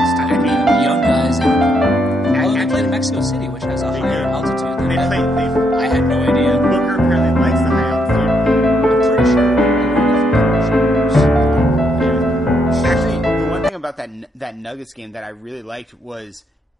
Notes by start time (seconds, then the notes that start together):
Already playing: F2 A5
0.30 G3 B3 D4
0.48 G5
0.67 G3 B3 D4 F5
1.03 E2 G3 C4 E4 E5
1.41 F2 A3 C4 D4 G5
1.61 F5
1.75 E5
1.81 G2 G3 B3 F4 D5
2.24 C3 C4 E4 D5
2.70 G2 C5
3.17 C2
3.62 C1 C2 C5
3.81 E5
4.03 G3 C4 C5
4.24 E5
4.43 G3 C4 G4
4.62 E5
4.78 F1 F2 C5
4.97 F5
5.16 A3 C4 C5
5.37 F5
5.55 A3 C4 A4
5.72 F5
5.91 F1 F2 B4
6.10 D5
6.27 G3 B3 D4 B4
6.45 D5
6.63 G3 B3 D4 G4
6.81 D5
6.98 E1 E2 C5
7.16 E5
7.35 G3 C4 C5
7.52 E5
7.70 G3 C4 G4
7.91 E5
8.09 A1 A2 C5
8.28 E5
8.46 A3 C4 C5
8.64 E5
8.82 A3 C4 A4
9.00 E5
9.18 B1 B2 B4
9.37 D5
9.57 G#3 B3 D4 B4
9.77 D5
9.95 G#3 B3 D4 G#4
10.14 D5
10.33 A1 A2 C5
10.53 E5
10.71 A3 C4 C5
10.95 E5
11.15 D1 D2 A3 D4 D5
11.36 F5
11.56 E1 E2 C5
11.78 E5
12.00 A3 C4 C5
12.22 E5
12.47 E1 E2 G#3 B3 B4
12.66 E5
12.84 A1 A2 C5
13.24 E3 A3 E4 E5
13.64 E3 D5